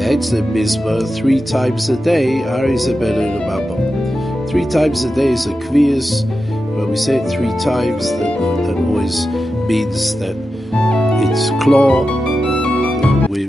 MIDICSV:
0, 0, Header, 1, 4, 480
1, 0, Start_track
1, 0, Key_signature, 0, "minor"
1, 0, Tempo, 402145
1, 334, Time_signature, 3, 2, 24, 8
1, 1776, Tempo, 378072
1, 5616, Tempo, 390625
1, 8976, Tempo, 376884
1, 11376, Tempo, 401070
1, 13296, Tempo, 382166
1, 16477, End_track
2, 0, Start_track
2, 0, Title_t, "Violin"
2, 0, Program_c, 0, 40
2, 0, Note_on_c, 0, 71, 45
2, 341, Note_off_c, 0, 71, 0
2, 352, Note_on_c, 0, 73, 40
2, 767, Note_off_c, 0, 73, 0
2, 833, Note_on_c, 0, 76, 52
2, 1072, Note_on_c, 0, 71, 44
2, 1090, Note_off_c, 0, 76, 0
2, 1309, Note_on_c, 0, 73, 41
2, 1327, Note_off_c, 0, 71, 0
2, 1545, Note_off_c, 0, 73, 0
2, 1559, Note_on_c, 0, 74, 41
2, 1650, Note_off_c, 0, 74, 0
2, 1793, Note_on_c, 0, 69, 54
2, 1888, Note_off_c, 0, 69, 0
2, 2035, Note_on_c, 0, 64, 48
2, 2130, Note_off_c, 0, 64, 0
2, 2288, Note_on_c, 0, 65, 55
2, 2381, Note_off_c, 0, 65, 0
2, 2519, Note_on_c, 0, 67, 53
2, 2766, Note_on_c, 0, 69, 59
2, 2785, Note_off_c, 0, 67, 0
2, 2998, Note_on_c, 0, 72, 67
2, 3017, Note_off_c, 0, 69, 0
2, 3246, Note_on_c, 0, 71, 76
2, 3265, Note_off_c, 0, 72, 0
2, 3485, Note_on_c, 0, 72, 63
2, 3504, Note_off_c, 0, 71, 0
2, 3707, Note_off_c, 0, 72, 0
2, 3714, Note_on_c, 0, 74, 65
2, 3949, Note_on_c, 0, 77, 71
2, 3968, Note_off_c, 0, 74, 0
2, 4186, Note_off_c, 0, 77, 0
2, 4201, Note_on_c, 0, 76, 69
2, 4292, Note_off_c, 0, 76, 0
2, 4422, Note_on_c, 0, 74, 72
2, 4517, Note_off_c, 0, 74, 0
2, 4655, Note_on_c, 0, 72, 74
2, 4889, Note_off_c, 0, 72, 0
2, 4898, Note_on_c, 0, 67, 59
2, 5141, Note_on_c, 0, 69, 52
2, 5160, Note_off_c, 0, 67, 0
2, 5389, Note_on_c, 0, 71, 58
2, 5408, Note_off_c, 0, 69, 0
2, 5609, Note_off_c, 0, 71, 0
2, 5617, Note_on_c, 0, 69, 54
2, 5712, Note_off_c, 0, 69, 0
2, 5861, Note_on_c, 0, 65, 54
2, 6113, Note_on_c, 0, 64, 55
2, 6132, Note_off_c, 0, 65, 0
2, 7312, Note_off_c, 0, 64, 0
2, 7571, Note_on_c, 0, 72, 65
2, 7663, Note_off_c, 0, 72, 0
2, 7813, Note_on_c, 0, 67, 47
2, 7905, Note_off_c, 0, 67, 0
2, 8053, Note_on_c, 0, 69, 46
2, 8143, Note_off_c, 0, 69, 0
2, 8284, Note_on_c, 0, 71, 55
2, 8513, Note_on_c, 0, 72, 65
2, 8531, Note_off_c, 0, 71, 0
2, 8745, Note_off_c, 0, 72, 0
2, 8756, Note_on_c, 0, 76, 58
2, 8980, Note_off_c, 0, 76, 0
2, 8986, Note_on_c, 0, 74, 69
2, 9220, Note_off_c, 0, 74, 0
2, 9238, Note_on_c, 0, 69, 59
2, 9474, Note_on_c, 0, 71, 66
2, 9493, Note_off_c, 0, 69, 0
2, 9711, Note_on_c, 0, 72, 67
2, 9730, Note_off_c, 0, 71, 0
2, 9936, Note_off_c, 0, 72, 0
2, 9944, Note_on_c, 0, 74, 80
2, 10178, Note_off_c, 0, 74, 0
2, 10199, Note_on_c, 0, 77, 80
2, 10418, Note_off_c, 0, 77, 0
2, 10425, Note_on_c, 0, 71, 83
2, 10653, Note_off_c, 0, 71, 0
2, 10669, Note_on_c, 0, 65, 63
2, 10761, Note_off_c, 0, 65, 0
2, 10899, Note_on_c, 0, 67, 69
2, 10994, Note_off_c, 0, 67, 0
2, 11148, Note_on_c, 0, 69, 64
2, 11242, Note_off_c, 0, 69, 0
2, 11386, Note_on_c, 0, 68, 68
2, 11610, Note_off_c, 0, 68, 0
2, 11621, Note_on_c, 0, 71, 60
2, 11714, Note_off_c, 0, 71, 0
2, 11846, Note_on_c, 0, 71, 63
2, 12347, Note_on_c, 0, 72, 48
2, 12365, Note_off_c, 0, 71, 0
2, 13065, Note_off_c, 0, 72, 0
2, 13290, Note_on_c, 0, 81, 98
2, 13537, Note_on_c, 0, 76, 84
2, 13556, Note_off_c, 0, 81, 0
2, 13767, Note_on_c, 0, 78, 82
2, 13785, Note_off_c, 0, 76, 0
2, 14020, Note_on_c, 0, 80, 80
2, 14038, Note_off_c, 0, 78, 0
2, 14254, Note_on_c, 0, 81, 90
2, 14273, Note_off_c, 0, 80, 0
2, 14491, Note_off_c, 0, 81, 0
2, 14498, Note_on_c, 0, 85, 90
2, 14736, Note_off_c, 0, 85, 0
2, 14744, Note_on_c, 0, 83, 102
2, 14841, Note_off_c, 0, 83, 0
2, 14981, Note_on_c, 0, 85, 91
2, 15078, Note_off_c, 0, 85, 0
2, 15209, Note_on_c, 0, 86, 104
2, 15307, Note_off_c, 0, 86, 0
2, 15448, Note_on_c, 0, 88, 105
2, 15689, Note_on_c, 0, 85, 107
2, 15708, Note_off_c, 0, 88, 0
2, 15925, Note_off_c, 0, 85, 0
2, 15933, Note_on_c, 0, 86, 106
2, 16030, Note_off_c, 0, 86, 0
2, 16175, Note_on_c, 0, 85, 117
2, 16271, Note_off_c, 0, 85, 0
2, 16418, Note_on_c, 0, 80, 102
2, 16477, Note_off_c, 0, 80, 0
2, 16477, End_track
3, 0, Start_track
3, 0, Title_t, "Cello"
3, 0, Program_c, 1, 42
3, 101, Note_on_c, 1, 62, 63
3, 215, Note_off_c, 1, 62, 0
3, 223, Note_on_c, 1, 59, 52
3, 321, Note_off_c, 1, 59, 0
3, 328, Note_on_c, 1, 59, 57
3, 825, Note_on_c, 1, 57, 47
3, 842, Note_off_c, 1, 59, 0
3, 1544, Note_off_c, 1, 57, 0
3, 1789, Note_on_c, 1, 64, 45
3, 2239, Note_off_c, 1, 64, 0
3, 2267, Note_on_c, 1, 62, 47
3, 2742, Note_off_c, 1, 62, 0
3, 2753, Note_on_c, 1, 60, 46
3, 4174, Note_on_c, 1, 59, 51
3, 4193, Note_off_c, 1, 60, 0
3, 4650, Note_on_c, 1, 57, 44
3, 4669, Note_off_c, 1, 59, 0
3, 5125, Note_off_c, 1, 57, 0
3, 5133, Note_on_c, 1, 62, 58
3, 6104, Note_on_c, 1, 60, 39
3, 6122, Note_off_c, 1, 62, 0
3, 7307, Note_off_c, 1, 60, 0
3, 8039, Note_on_c, 1, 62, 49
3, 8501, Note_on_c, 1, 60, 41
3, 8519, Note_off_c, 1, 62, 0
3, 8980, Note_on_c, 1, 69, 52
3, 8999, Note_off_c, 1, 60, 0
3, 9935, Note_on_c, 1, 65, 52
3, 9954, Note_off_c, 1, 69, 0
3, 10414, Note_off_c, 1, 65, 0
3, 10424, Note_on_c, 1, 62, 58
3, 10886, Note_off_c, 1, 62, 0
3, 10898, Note_on_c, 1, 60, 60
3, 11370, Note_off_c, 1, 60, 0
3, 11381, Note_on_c, 1, 59, 48
3, 11841, Note_off_c, 1, 59, 0
3, 11855, Note_on_c, 1, 57, 37
3, 13038, Note_off_c, 1, 57, 0
3, 13291, Note_on_c, 1, 66, 83
3, 14263, Note_on_c, 1, 64, 62
3, 14281, Note_off_c, 1, 66, 0
3, 14735, Note_on_c, 1, 66, 79
3, 14754, Note_off_c, 1, 64, 0
3, 15695, Note_off_c, 1, 66, 0
3, 15708, Note_on_c, 1, 66, 82
3, 16176, Note_off_c, 1, 66, 0
3, 16188, Note_on_c, 1, 64, 92
3, 16477, Note_off_c, 1, 64, 0
3, 16477, End_track
4, 0, Start_track
4, 0, Title_t, "Grand piano"
4, 0, Program_c, 2, 0
4, 0, Note_on_c, 2, 40, 47
4, 55, Control_c, 2, 64, 127
4, 93, Note_on_c, 2, 64, 32
4, 93, Note_on_c, 2, 74, 36
4, 309, Note_off_c, 2, 64, 0
4, 309, Note_off_c, 2, 74, 0
4, 315, Note_off_c, 2, 40, 0
4, 344, Note_on_c, 2, 45, 41
4, 357, Control_c, 2, 64, 0
4, 539, Control_c, 2, 64, 127
4, 576, Note_on_c, 2, 64, 33
4, 830, Note_on_c, 2, 57, 36
4, 961, Note_off_c, 2, 64, 0
4, 1062, Note_on_c, 2, 52, 29
4, 1209, Note_off_c, 2, 57, 0
4, 1301, Note_on_c, 2, 64, 31
4, 1445, Note_off_c, 2, 52, 0
4, 1551, Note_on_c, 2, 57, 31
4, 1685, Note_off_c, 2, 64, 0
4, 1738, Note_off_c, 2, 45, 0
4, 1783, Note_off_c, 2, 57, 0
4, 1786, Note_on_c, 2, 45, 41
4, 1802, Control_c, 2, 64, 0
4, 2010, Control_c, 2, 64, 127
4, 2030, Note_on_c, 2, 57, 32
4, 2278, Note_on_c, 2, 64, 38
4, 2416, Note_off_c, 2, 57, 0
4, 2526, Note_on_c, 2, 72, 38
4, 2661, Note_off_c, 2, 64, 0
4, 2768, Note_on_c, 2, 57, 32
4, 2904, Note_off_c, 2, 72, 0
4, 3009, Note_on_c, 2, 72, 33
4, 3146, Note_off_c, 2, 57, 0
4, 3196, Note_off_c, 2, 45, 0
4, 3243, Note_off_c, 2, 72, 0
4, 3253, Note_on_c, 2, 38, 43
4, 3258, Control_c, 2, 64, 0
4, 3440, Control_c, 2, 64, 127
4, 3482, Note_on_c, 2, 53, 35
4, 3723, Note_on_c, 2, 65, 44
4, 3857, Note_off_c, 2, 53, 0
4, 3963, Note_on_c, 2, 71, 38
4, 4097, Note_off_c, 2, 65, 0
4, 4191, Note_on_c, 2, 53, 38
4, 4335, Note_off_c, 2, 71, 0
4, 4433, Note_on_c, 2, 71, 36
4, 4567, Note_off_c, 2, 53, 0
4, 4625, Note_off_c, 2, 38, 0
4, 4664, Note_off_c, 2, 71, 0
4, 4671, Note_on_c, 2, 36, 50
4, 4680, Control_c, 2, 64, 0
4, 4860, Control_c, 2, 64, 127
4, 4911, Note_on_c, 2, 57, 35
4, 5132, Note_on_c, 2, 64, 40
4, 5284, Note_off_c, 2, 57, 0
4, 5394, Note_on_c, 2, 69, 37
4, 5519, Note_off_c, 2, 64, 0
4, 5594, Note_off_c, 2, 36, 0
4, 5627, Note_off_c, 2, 69, 0
4, 5629, Note_on_c, 2, 38, 44
4, 5643, Control_c, 2, 64, 0
4, 5836, Control_c, 2, 64, 127
4, 5872, Note_on_c, 2, 65, 28
4, 5878, Note_on_c, 2, 69, 33
4, 6082, Note_off_c, 2, 65, 0
4, 6085, Note_off_c, 2, 69, 0
4, 6089, Note_off_c, 2, 38, 0
4, 6116, Note_on_c, 2, 40, 34
4, 6122, Control_c, 2, 64, 0
4, 6346, Note_on_c, 2, 60, 30
4, 6347, Control_c, 2, 64, 127
4, 6593, Note_on_c, 2, 64, 35
4, 6732, Note_off_c, 2, 60, 0
4, 6840, Note_on_c, 2, 69, 33
4, 6973, Note_off_c, 2, 64, 0
4, 7045, Note_off_c, 2, 40, 0
4, 7069, Note_on_c, 2, 40, 33
4, 7071, Note_off_c, 2, 69, 0
4, 7087, Control_c, 2, 64, 0
4, 7289, Control_c, 2, 64, 127
4, 7322, Note_on_c, 2, 64, 26
4, 7326, Note_on_c, 2, 68, 29
4, 7532, Note_off_c, 2, 64, 0
4, 7534, Note_off_c, 2, 40, 0
4, 7534, Note_off_c, 2, 68, 0
4, 7561, Note_on_c, 2, 45, 41
4, 7568, Control_c, 2, 64, 0
4, 7758, Control_c, 2, 64, 127
4, 7796, Note_on_c, 2, 57, 28
4, 8032, Note_on_c, 2, 64, 37
4, 8176, Note_off_c, 2, 57, 0
4, 8267, Note_on_c, 2, 69, 34
4, 8411, Note_off_c, 2, 64, 0
4, 8514, Note_on_c, 2, 57, 32
4, 8645, Note_off_c, 2, 69, 0
4, 8749, Note_on_c, 2, 69, 35
4, 8887, Note_off_c, 2, 57, 0
4, 8942, Note_off_c, 2, 45, 0
4, 8981, Note_off_c, 2, 69, 0
4, 8983, Note_on_c, 2, 41, 45
4, 9003, Control_c, 2, 64, 0
4, 9175, Control_c, 2, 64, 127
4, 9225, Note_on_c, 2, 57, 34
4, 9474, Note_on_c, 2, 62, 46
4, 9607, Note_off_c, 2, 57, 0
4, 9709, Note_on_c, 2, 69, 47
4, 9852, Note_off_c, 2, 62, 0
4, 9954, Note_on_c, 2, 57, 38
4, 10090, Note_off_c, 2, 69, 0
4, 10196, Note_on_c, 2, 69, 46
4, 10329, Note_off_c, 2, 57, 0
4, 10378, Note_off_c, 2, 41, 0
4, 10425, Note_off_c, 2, 69, 0
4, 10432, Note_on_c, 2, 41, 53
4, 10443, Control_c, 2, 64, 0
4, 10636, Control_c, 2, 64, 127
4, 10667, Note_on_c, 2, 62, 37
4, 10670, Note_on_c, 2, 69, 45
4, 10875, Note_off_c, 2, 62, 0
4, 10877, Note_off_c, 2, 69, 0
4, 10885, Note_off_c, 2, 41, 0
4, 10895, Note_on_c, 2, 40, 56
4, 10916, Control_c, 2, 64, 0
4, 11106, Control_c, 2, 64, 127
4, 11123, Note_on_c, 2, 64, 36
4, 11132, Note_on_c, 2, 69, 41
4, 11347, Note_off_c, 2, 64, 0
4, 11352, Note_off_c, 2, 69, 0
4, 11362, Note_off_c, 2, 40, 0
4, 11380, Note_on_c, 2, 40, 46
4, 11399, Control_c, 2, 64, 0
4, 11592, Control_c, 2, 64, 127
4, 11609, Note_on_c, 2, 64, 29
4, 11617, Note_on_c, 2, 71, 33
4, 11824, Note_off_c, 2, 64, 0
4, 11828, Note_off_c, 2, 71, 0
4, 11835, Note_off_c, 2, 40, 0
4, 11847, Note_on_c, 2, 45, 37
4, 11872, Control_c, 2, 64, 0
4, 12063, Control_c, 2, 64, 127
4, 12090, Note_on_c, 2, 60, 27
4, 12333, Note_on_c, 2, 64, 31
4, 12481, Note_off_c, 2, 60, 0
4, 12573, Note_on_c, 2, 69, 28
4, 12721, Note_off_c, 2, 64, 0
4, 12817, Note_on_c, 2, 60, 25
4, 12960, Note_off_c, 2, 69, 0
4, 13054, Note_on_c, 2, 69, 26
4, 13202, Note_off_c, 2, 60, 0
4, 13252, Note_off_c, 2, 45, 0
4, 13280, Note_on_c, 2, 45, 66
4, 13294, Note_off_c, 2, 69, 0
4, 13319, Control_c, 2, 64, 0
4, 13524, Control_c, 2, 64, 127
4, 13533, Note_on_c, 2, 61, 45
4, 13772, Note_on_c, 2, 64, 53
4, 13921, Note_off_c, 2, 61, 0
4, 14003, Note_on_c, 2, 69, 53
4, 14159, Note_off_c, 2, 64, 0
4, 14264, Note_on_c, 2, 61, 51
4, 14396, Note_off_c, 2, 69, 0
4, 14502, Note_on_c, 2, 69, 59
4, 14651, Note_off_c, 2, 61, 0
4, 14694, Note_off_c, 2, 45, 0
4, 14746, Note_off_c, 2, 69, 0
4, 14755, Note_on_c, 2, 38, 64
4, 14771, Control_c, 2, 64, 0
4, 14957, Control_c, 2, 64, 127
4, 14998, Note_on_c, 2, 59, 54
4, 15223, Note_on_c, 2, 62, 59
4, 15373, Note_off_c, 2, 59, 0
4, 15466, Note_on_c, 2, 66, 63
4, 15603, Note_off_c, 2, 62, 0
4, 15691, Note_on_c, 2, 59, 65
4, 15846, Note_off_c, 2, 66, 0
4, 15944, Note_on_c, 2, 66, 63
4, 16081, Note_off_c, 2, 59, 0
4, 16142, Note_off_c, 2, 38, 0
4, 16183, Note_off_c, 2, 66, 0
4, 16185, Note_on_c, 2, 37, 83
4, 16207, Control_c, 2, 64, 0
4, 16376, Control_c, 2, 64, 127
4, 16421, Note_on_c, 2, 57, 64
4, 16477, Note_off_c, 2, 37, 0
4, 16477, Note_off_c, 2, 57, 0
4, 16477, End_track
0, 0, End_of_file